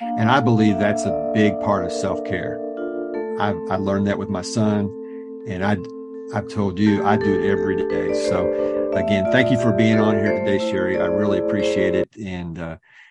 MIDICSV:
0, 0, Header, 1, 2, 480
1, 0, Start_track
1, 0, Key_signature, 0, "minor"
1, 0, Tempo, 675676
1, 1712, Tempo, 750939
1, 2185, Time_signature, 5, 2, 24, 8
1, 3632, Tempo, 729927
1, 4592, Tempo, 684932
1, 6032, Tempo, 668896
1, 8263, End_track
2, 0, Start_track
2, 0, Title_t, "Vibraphone"
2, 0, Program_c, 0, 11
2, 0, Control_c, 0, 64, 127
2, 0, Note_on_c, 0, 58, 60
2, 0, Note_on_c, 0, 77, 90
2, 24, Note_on_c, 0, 62, 45
2, 257, Note_on_c, 0, 69, 40
2, 405, Note_off_c, 0, 62, 0
2, 491, Note_on_c, 0, 76, 68
2, 493, Note_on_c, 0, 62, 38
2, 500, Note_off_c, 0, 77, 0
2, 640, Note_off_c, 0, 69, 0
2, 734, Note_off_c, 0, 76, 0
2, 734, Note_on_c, 0, 74, 66
2, 739, Note_on_c, 0, 69, 41
2, 877, Note_off_c, 0, 62, 0
2, 974, Note_on_c, 0, 62, 39
2, 1121, Note_off_c, 0, 69, 0
2, 1214, Note_off_c, 0, 74, 0
2, 1218, Note_on_c, 0, 70, 60
2, 1219, Note_on_c, 0, 69, 40
2, 1361, Note_off_c, 0, 62, 0
2, 1455, Note_on_c, 0, 62, 37
2, 1612, Note_off_c, 0, 69, 0
2, 1704, Note_on_c, 0, 69, 35
2, 1849, Note_off_c, 0, 62, 0
2, 1943, Note_on_c, 0, 65, 54
2, 1944, Note_on_c, 0, 62, 39
2, 1946, Note_off_c, 0, 70, 0
2, 2085, Note_off_c, 0, 69, 0
2, 2157, Note_off_c, 0, 58, 0
2, 2178, Note_on_c, 0, 69, 59
2, 2183, Note_on_c, 0, 57, 48
2, 2184, Note_off_c, 0, 65, 0
2, 2185, Note_off_c, 0, 62, 0
2, 2200, Control_c, 0, 64, 0
2, 2312, Control_c, 0, 64, 127
2, 2424, Note_on_c, 0, 60, 35
2, 2660, Note_off_c, 0, 69, 0
2, 2668, Note_on_c, 0, 69, 33
2, 2816, Note_off_c, 0, 60, 0
2, 2912, Note_on_c, 0, 60, 36
2, 3057, Note_off_c, 0, 69, 0
2, 3150, Note_on_c, 0, 69, 37
2, 3297, Note_off_c, 0, 60, 0
2, 3394, Note_on_c, 0, 60, 33
2, 3534, Note_off_c, 0, 69, 0
2, 3627, Note_on_c, 0, 69, 36
2, 3777, Note_off_c, 0, 60, 0
2, 3873, Note_on_c, 0, 60, 34
2, 4016, Note_off_c, 0, 69, 0
2, 4110, Note_on_c, 0, 69, 34
2, 4257, Note_off_c, 0, 60, 0
2, 4356, Note_on_c, 0, 60, 32
2, 4496, Note_off_c, 0, 69, 0
2, 4563, Note_off_c, 0, 57, 0
2, 4586, Note_on_c, 0, 57, 73
2, 4586, Note_on_c, 0, 67, 92
2, 4592, Note_off_c, 0, 60, 0
2, 4604, Control_c, 0, 64, 0
2, 4736, Control_c, 0, 64, 127
2, 4828, Note_on_c, 0, 62, 51
2, 4828, Note_on_c, 0, 69, 94
2, 4832, Note_off_c, 0, 67, 0
2, 5079, Note_on_c, 0, 67, 55
2, 5215, Note_off_c, 0, 62, 0
2, 5311, Note_off_c, 0, 69, 0
2, 5311, Note_on_c, 0, 62, 50
2, 5311, Note_on_c, 0, 71, 80
2, 5433, Note_off_c, 0, 71, 0
2, 5446, Note_on_c, 0, 74, 89
2, 5461, Note_off_c, 0, 67, 0
2, 5553, Note_on_c, 0, 72, 92
2, 5554, Note_on_c, 0, 67, 58
2, 5561, Note_off_c, 0, 74, 0
2, 5697, Note_off_c, 0, 62, 0
2, 5797, Note_on_c, 0, 62, 50
2, 5936, Note_off_c, 0, 67, 0
2, 6000, Note_off_c, 0, 57, 0
2, 6029, Note_off_c, 0, 72, 0
2, 6029, Note_on_c, 0, 76, 90
2, 6030, Note_on_c, 0, 57, 68
2, 6032, Note_off_c, 0, 62, 0
2, 6045, Control_c, 0, 64, 0
2, 6163, Control_c, 0, 64, 127
2, 6262, Note_on_c, 0, 65, 56
2, 6264, Note_on_c, 0, 74, 73
2, 6271, Note_off_c, 0, 76, 0
2, 6507, Note_on_c, 0, 67, 56
2, 6654, Note_off_c, 0, 65, 0
2, 6751, Note_off_c, 0, 74, 0
2, 6751, Note_on_c, 0, 65, 57
2, 6753, Note_on_c, 0, 69, 85
2, 6896, Note_off_c, 0, 67, 0
2, 6967, Note_off_c, 0, 57, 0
2, 6990, Note_on_c, 0, 72, 106
2, 6991, Note_on_c, 0, 57, 70
2, 6994, Note_off_c, 0, 65, 0
2, 6995, Note_off_c, 0, 69, 0
2, 7011, Control_c, 0, 64, 0
2, 7131, Control_c, 0, 64, 127
2, 7233, Note_on_c, 0, 64, 54
2, 7477, Note_on_c, 0, 74, 83
2, 7479, Note_off_c, 0, 72, 0
2, 7479, Note_on_c, 0, 68, 55
2, 7623, Note_off_c, 0, 64, 0
2, 7711, Note_on_c, 0, 64, 52
2, 7860, Note_off_c, 0, 68, 0
2, 7947, Note_on_c, 0, 72, 90
2, 7949, Note_on_c, 0, 68, 51
2, 7954, Note_off_c, 0, 74, 0
2, 8094, Note_off_c, 0, 64, 0
2, 8184, Note_on_c, 0, 64, 51
2, 8263, Note_off_c, 0, 57, 0
2, 8263, Note_off_c, 0, 64, 0
2, 8263, Note_off_c, 0, 68, 0
2, 8263, Note_off_c, 0, 72, 0
2, 8263, End_track
0, 0, End_of_file